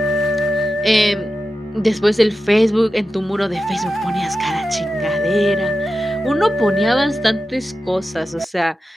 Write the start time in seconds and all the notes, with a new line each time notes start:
Already playing: D2 D5
3.04 D2
3.55 G5
3.63 A5
3.72 G5
3.79 A5
3.87 G5
3.96 A5
4.03 G5
4.34 A5
4.51 G5
4.63 F5
4.75 E5
4.87 D5
5.87 F5
5.92 E5
6.25 D5
8.39 E5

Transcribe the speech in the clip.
Em, después el Facebook, en tu muro de Facebook ponías cada chingadera. Uno ponía bastantes cosas, o sea,